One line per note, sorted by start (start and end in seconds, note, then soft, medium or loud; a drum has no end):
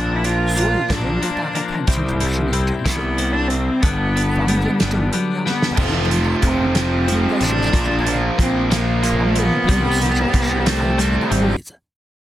0.00 0.75 A#1 medium
0.00 0.24 A#2 medium
0.00 0.24 F3 medium
0.00 0.24 A#3 medium
0.00 0.17 D4 medium
0.00 0.23 D4 medium
0.16 0.26 E4 medium
0.24 0.55 A#2 medium
0.24 0.55 F3 medium
0.24 0.56 A#3 medium
0.24 0.56 D4 medium
0.24 0.57 F4 medium
0.24 closed hi-hat medium
0.56 0.89 A#2 medium
0.56 0.88 F3 medium
0.56 0.88 A#3 medium
0.56 0.88 D4 medium
0.56 0.93 F4 medium
0.56 closed hi-hat medium
0.89 1.18 A#1 medium
0.89 1.20 A#2 medium
0.89 1.20 F3 medium
0.89 1.21 A#3 medium
0.89 1.22 D4 medium
0.89 1.64 D4 medium
0.89 kick medium
0.89 snare loud
0.89 closed hi-hat medium
1.21 1.54 A#2 medium
1.21 1.54 F3 medium
1.21 1.54 A#3 medium
1.21 1.53 D4 medium
1.21 closed hi-hat medium
1.55 1.87 A#2 medium
1.55 1.87 F3 medium
1.55 1.88 A#3 medium
1.55 1.87 D4 medium
1.55 closed hi-hat medium
1.87 2.70 C2 medium
1.87 2.20 C3 medium
1.87 2.20 G3 medium
1.87 2.20 C4 medium
1.87 2.19 E4 medium
1.87 kick medium
1.87 closed hi-hat medium
2.20 2.51 C3 medium
2.20 2.51 G3 medium
2.20 2.52 C4 medium
2.20 2.52 E4 medium
2.20 closed hi-hat medium
2.52 2.85 C3 medium
2.52 2.84 G3 medium
2.52 2.85 C4 medium
2.52 2.83 E4 medium
2.52 closed hi-hat medium
2.84 3.68 C2 medium
2.84 3.17 G3 medium
2.84 3.34 B3 medium
2.84 3.17 E4 medium
2.84 kick medium
2.84 snare loud
2.84 closed hi-hat medium
3.17 3.50 C3 medium
3.17 3.50 G3 medium
3.17 3.49 C4 medium
3.17 3.49 E4 medium
3.17 closed hi-hat medium
3.33 3.49 D4 medium
3.48 3.82 C3 medium
3.48 3.82 G3 medium
3.48 3.82 C4 medium
3.48 3.83 C4 medium
3.48 3.83 E4 medium
3.48 closed hi-hat medium
3.81 4.66 G1 medium
3.81 4.15 D3 medium
3.81 4.16 G3 medium
3.81 5.12 B3 medium
3.81 4.15 B3 medium
3.81 4.14 D4 medium
3.81 kick medium
3.81 closed hi-hat medium
4.16 4.47 D3 medium
4.16 4.47 G3 medium
4.16 4.48 B3 medium
4.16 4.48 D4 medium
4.16 closed hi-hat medium
4.48 4.80 D3 medium
4.48 4.80 G3 medium
4.48 4.80 B3 medium
4.48 4.80 D4 medium
4.48 closed hi-hat medium
4.80 5.08 G1 medium
4.80 5.12 D3 medium
4.80 5.12 G3 medium
4.80 5.12 B3 medium
4.80 5.13 D4 medium
4.80 snare loud
4.80 closed hi-hat medium
5.13 5.46 D3 medium
5.13 5.45 G3 medium
5.13 5.45 B3 medium
5.13 5.44 D4 medium
5.13 closed hi-hat medium
5.45 5.78 D3 medium
5.45 5.79 G3 medium
5.45 5.78 B3 medium
5.45 5.77 B3 medium
5.45 5.78 D4 medium
5.45 snare soft
5.62 snare medium
5.77 6.33 F1 medium
5.77 6.09 F2 medium
5.77 6.09 C3 medium
5.77 6.09 F3 medium
5.77 6.46 A3 medium
5.77 kick medium
5.77 crash loud
6.11 6.40 F2 medium
6.11 6.40 C3 medium
6.11 6.43 F3 medium
6.11 closed hi-hat medium
6.42 7.25 F1 medium
6.42 6.72 F2 medium
6.42 6.72 C3 medium
6.42 6.74 F3 medium
6.42 7.44 C4 medium
6.42 kick medium
6.42 closed hi-hat medium
6.75 7.05 F2 medium
6.75 7.05 C3 medium
6.75 7.07 F3 medium
6.75 snare medium
6.75 closed hi-hat medium
7.08 7.37 F2 medium
7.08 7.38 C3 medium
7.08 7.71 F3 medium
7.08 closed hi-hat medium
7.41 7.68 A1 medium
7.41 7.70 F2 medium
7.41 7.70 C3 medium
7.41 8.07 D4 medium
7.41 closed hi-hat medium
7.73 8.29 A#1 medium
7.73 8.04 A#2 medium
7.73 8.04 F3 medium
7.73 8.05 A#3 medium
7.73 kick loud
7.73 closed hi-hat medium
8.06 8.35 A#2 medium
8.06 8.35 F3 medium
8.06 8.38 A#3 medium
8.06 closed hi-hat medium
8.38 9.49 A#1 medium
8.38 8.68 A#2 medium
8.38 8.68 F3 medium
8.38 8.70 A#3 medium
8.38 8.70 C4 medium
8.38 kick medium
8.38 closed hi-hat medium
8.71 9.00 A#2 medium
8.71 9.00 F3 medium
8.71 9.03 A#3 medium
8.71 9.31 A#3 medium
8.71 snare loud
8.71 closed hi-hat medium
9.03 9.32 A#2 medium
9.03 9.33 F3 medium
9.03 9.67 A#3 medium
9.03 closed hi-hat medium
9.29 9.39 A3 medium
9.35 9.65 A#2 medium
9.35 9.66 F3 medium
9.35 10.68 B3 loud
9.35 closed hi-hat medium
9.68 10.24 C2 medium
9.68 9.99 C3 medium
9.68 9.99 G3 loud
9.68 10.01 C4 medium
9.68 kick loud
9.68 closed hi-hat medium
10.00 10.30 C3 medium
10.00 10.30 G3 medium
10.00 10.33 C4 medium
10.00 closed hi-hat medium
10.33 11.16 C2 medium
10.33 10.63 C3 medium
10.33 10.63 G3 medium
10.33 10.65 C4 medium
10.33 kick medium
10.33 closed hi-hat medium
10.66 10.96 C3 medium
10.66 10.96 G3 medium
10.66 11.30 A3 medium
10.66 10.99 C4 loud
10.66 snare loud
10.66 closed hi-hat medium
10.98 11.28 C3 medium
10.98 11.28 G3 medium
10.98 11.57 C4 medium
10.98 closed hi-hat medium
11.30 11.57 G#1 medium
11.30 11.57 C3 medium
11.30 11.46 G3 medium
11.30 11.57 G3 medium
11.30 closed hi-hat medium